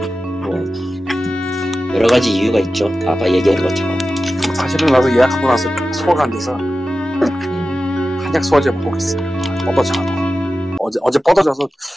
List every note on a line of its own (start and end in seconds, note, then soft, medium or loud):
0.00 1.07 F#2 medium
0.00 0.76 E4 loud
0.00 0.17 A4 medium
0.24 0.45 C#4 medium
0.52 0.72 F#4 medium
0.80 1.00 C#4 medium
1.07 7.14 F#2 medium
1.07 1.28 C#4 medium
1.07 1.91 F#4 loud
1.35 1.55 F#4 medium
1.63 1.83 C#4 medium
1.90 2.73 E4 medium
1.90 2.10 F#4 medium
2.18 2.38 C#4 medium
2.46 2.66 A4 medium
2.73 4.41 E4 loud
2.73 2.94 E4 medium
3.01 3.21 A4 medium
3.28 3.49 C#4 medium
3.56 3.76 F#4 medium
3.83 4.04 C#4 medium
4.11 4.31 C#4 medium
4.39 6.05 D#4 loud
4.39 4.59 F#4 medium
4.66 4.86 C#4 medium
4.93 5.14 F#4 medium
5.21 5.41 C#4 medium
5.48 5.69 A4 medium
5.76 5.96 E4 medium
6.03 6.31 C#4 medium
6.03 6.24 A4 medium
6.31 6.88 C#4 medium
6.31 6.52 C#4 medium
6.59 6.79 F#4 medium
6.87 7.07 C#4 medium
6.87 7.17 D#4 medium
7.14 10.78 F#2 medium
7.14 7.34 C#4 medium
7.14 8.52 C#4 medium
7.42 7.62 F#4 medium
7.70 7.90 C#4 medium
7.96 8.17 F#4 medium
8.25 8.45 C#4 medium
8.52 8.78 C#4 medium
8.52 8.73 A4 medium
8.79 10.78 E4 medium
8.79 9.00 E4 medium
9.07 9.28 A4 medium
9.34 9.55 C#4 medium
9.62 9.83 F#4 medium
9.90 10.10 C#4 medium
10.17 10.38 C#4 medium
10.45 10.65 F#4 medium
10.73 10.78 C#4 medium